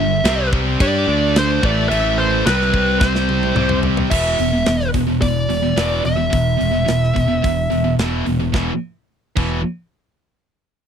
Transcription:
0.00 0.22 G1 medium
0.00 0.19 G2 medium
0.00 0.19 D3 medium
0.00 0.48 E5 loud
0.24 0.75 C2 loud
0.24 0.79 C3 medium
0.24 0.79 G3 loud
0.24 0.79 C4 loud
0.24 snare loud
0.24 crash medium
0.53 kick medium
0.80 1.06 G2 loud
0.80 1.06 G3 medium
0.80 1.06 D4 medium
0.80 1.07 G4 loud
0.80 1.37 D5 loud
0.80 kick loud
0.80 crash medium
1.07 1.59 D2 medium
1.07 1.61 D3 medium
1.07 1.61 A3 loud
1.07 1.61 D4 loud
1.36 1.65 C5 medium
1.36 snare loud
1.36 crash medium
1.62 1.89 A1 loud
1.62 1.88 A2 medium
1.62 1.88 E3 loud
1.62 1.89 A3 loud
1.62 1.89 D5 loud
1.62 kick loud
1.89 2.42 A1 loud
1.89 2.44 A2 medium
1.89 2.44 E3 loud
1.89 2.44 A3 loud
1.89 2.18 E5 loud
1.89 crash medium
2.18 2.43 C5 loud
2.45 3.52 C2 loud
2.45 3.55 C3 loud
2.45 3.55 G3 loud
2.45 3.55 C4 loud
2.45 2.97 B4 medium
2.45 snare loud
2.45 crash medium
2.61 snare soft
2.74 kick medium
3.00 3.79 C5 medium
3.00 kick loud
3.00 snare medium
3.15 snare medium
3.29 high tom medium
3.43 high tom medium
3.56 4.07 C2 loud
3.56 4.10 C3 loud
3.56 4.10 G3 loud
3.56 4.11 C4 loud
3.56 mid tom medium
3.69 mid tom medium
3.83 floor tom loud
3.97 floor tom loud
4.10 4.34 E1 medium
4.10 4.37 E2 medium
4.10 4.37 B2 loud
4.10 4.37 E3 medium
4.10 4.89 E5 loud
4.10 kick loud
4.10 crash loud
4.39 4.62 E1 medium
4.39 4.52 E2 medium
4.39 4.51 B2 medium
4.39 open hi-hat medium
4.52 4.65 E2 medium
4.52 4.66 B2 medium
4.66 4.90 E1 medium
4.66 4.90 E2 medium
4.66 4.91 B2 medium
4.66 snare loud
4.66 open hi-hat medium
4.80 snare soft
4.94 5.17 E1 medium
4.94 5.06 E2 medium
4.94 5.05 B2 medium
4.94 kick medium
4.94 open hi-hat medium
5.07 5.20 E2 medium
5.07 5.20 B2 medium
5.21 5.45 E1 medium
5.21 5.46 E2 medium
5.21 5.46 B2 medium
5.21 6.05 D5 medium
5.21 kick loud
5.21 open hi-hat medium
5.48 5.71 E1 medium
5.48 5.61 E2 medium
5.48 5.61 B2 medium
5.48 open hi-hat medium
5.62 5.75 E2 medium
5.62 5.76 B2 medium
5.76 6.00 E1 medium
5.76 6.02 E2 medium
5.76 6.02 B2 medium
5.76 6.03 E3 loud
5.76 snare loud
5.76 open hi-hat medium
6.03 6.28 E1 medium
6.03 6.16 E2 medium
6.03 6.15 B2 medium
6.03 7.95 E5 loud
6.03 open hi-hat soft
6.17 6.29 E2 medium
6.17 6.29 B2 medium
6.30 6.56 E1 medium
6.30 6.56 E2 medium
6.30 6.56 B2 medium
6.30 kick loud
6.30 open hi-hat medium
6.58 6.84 E1 medium
6.58 6.71 E2 medium
6.58 6.71 B2 medium
6.58 open hi-hat medium
6.72 6.84 E2 medium
6.72 6.85 B2 medium
6.86 7.11 E1 medium
6.86 7.11 E2 medium
6.86 7.11 B2 medium
6.86 snare medium
6.86 open hi-hat medium
7.03 snare soft
7.14 7.39 E1 medium
7.14 7.27 E2 medium
7.14 7.27 B2 medium
7.14 kick medium
7.14 open hi-hat soft
7.28 7.41 E2 medium
7.28 7.42 B2 medium
7.43 7.67 E1 medium
7.43 7.67 E2 medium
7.43 7.68 B2 medium
7.43 kick loud
7.43 open hi-hat medium
7.70 7.94 E1 medium
7.70 7.83 E2 medium
7.70 7.83 B2 medium
7.70 open hi-hat soft
7.84 7.98 E2 medium
7.84 7.98 B2 medium
7.99 8.22 E1 medium
7.99 8.24 E2 medium
7.99 8.25 B2 medium
7.99 8.25 E3 medium
7.99 snare loud
7.99 open hi-hat medium
8.26 8.50 E1 medium
8.26 8.39 E2 medium
8.26 8.39 B2 medium
8.26 open hi-hat soft
8.40 8.52 E2 medium
8.40 8.54 B2 medium
8.53 8.69 E1 medium
8.53 8.70 E2 medium
8.53 8.71 B2 medium
8.53 8.71 E3 medium
8.53 kick loud
8.53 snare medium
9.37 9.63 E1 medium
9.37 9.59 E2 medium
9.37 9.59 B2 medium
9.37 9.60 E3 medium
9.37 kick medium
9.37 crash medium

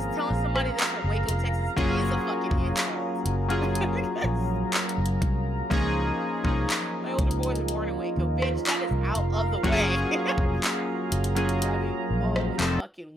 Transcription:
0.00 1.79 F3 medium
0.00 1.77 A#3 medium
0.00 1.80 C4 medium
0.00 1.78 C#4 medium
0.00 1.78 F4 loud
0.00 1.74 G#4 medium
0.00 12.55 A#4 medium
0.00 5.67 F5 medium
0.00 9.60 A#5 medium
0.30 0.69 A#1 medium
0.56 cross-stick loud
0.79 clap loud
0.79 closed hi-hat medium
1.04 1.24 F#1 medium
1.28 1.68 F1 medium
1.28 closed hi-hat medium
1.76 2.17 F#1 loud
1.76 2.92 F#3 loud
1.76 5.67 F#3 medium
1.76 2.93 A#3 loud
1.76 2.93 C#4 loud
1.76 2.93 F4 loud
1.76 2.94 G#4 loud
1.76 kick loud
1.76 closed hi-hat medium
2.51 2.71 F1 medium
2.51 kick medium
2.77 clap loud
2.77 closed hi-hat medium
3.25 4.03 F#1 medium
3.25 closed hi-hat medium
3.49 4.81 F#3 medium
3.49 4.81 A#3 medium
3.49 4.82 C#4 medium
3.49 4.82 F4 medium
3.49 4.82 G#4 medium
3.49 closed hi-hat soft
3.75 closed hi-hat medium
4.24 4.63 A#1 medium
4.73 clap loud
4.73 closed hi-hat medium
4.89 closed hi-hat medium
4.98 5.17 F#1 medium
5.06 closed hi-hat medium
5.22 5.61 C2 medium
5.22 kick loud
5.22 closed hi-hat medium
5.70 6.10 C#2 loud
5.70 6.20 F3 loud
5.70 6.20 A#3 loud
5.70 6.21 C#4 loud
5.70 6.21 D#4 loud
5.70 9.61 F4 medium
5.70 6.21 G#4 loud
5.70 7.66 D#5 medium
5.70 kick loud
5.70 closed hi-hat medium
6.44 6.64 C2 medium
6.44 7.76 F3 medium
6.44 7.76 A#3 medium
6.44 7.77 C#4 medium
6.44 7.77 D#4 medium
6.44 7.77 G#4 medium
6.44 kick medium
6.70 clap loud
6.70 closed hi-hat medium
7.19 7.97 C#2 medium
7.19 kick loud
7.19 closed hi-hat medium
7.31 closed hi-hat medium
7.43 closed hi-hat medium
7.55 closed hi-hat soft
7.68 12.56 F5 medium
7.68 closed hi-hat medium
8.17 8.56 D#2 medium
8.42 cross-stick loud
8.66 clap loud
8.66 closed hi-hat medium
8.91 9.10 C2 medium
9.15 9.55 F1 medium
9.15 closed hi-hat medium
9.63 10.04 F#1 loud
9.63 10.79 F#3 loud
9.63 12.56 F#3 medium
9.63 10.79 A#3 loud
9.63 10.80 C#4 loud
9.63 10.80 F4 loud
9.63 9.72 F#4 loud
9.63 12.57 A#5 medium
9.63 kick loud
9.63 closed hi-hat medium
9.72 10.84 G#4 loud
10.38 10.58 F1 medium
10.38 kick medium
10.64 clap loud
10.64 closed hi-hat medium
11.12 11.90 F#1 loud
11.12 closed hi-hat medium
11.24 closed hi-hat medium
11.35 12.59 F#3 medium
11.35 12.59 A#3 medium
11.35 12.60 C#4 medium
11.35 12.60 F4 medium
11.35 12.60 G#4 medium
11.35 closed hi-hat medium
11.49 closed hi-hat soft
11.62 closed hi-hat medium
12.11 12.49 A#1 medium
12.36 cross-stick loud
12.58 12.79 F1 loud
12.58 12.80 F3 medium
12.58 12.80 A3 medium
12.58 12.80 C4 medium
12.58 12.80 D#4 medium
12.58 12.80 A4 medium
12.58 clap loud
12.58 closed hi-hat medium

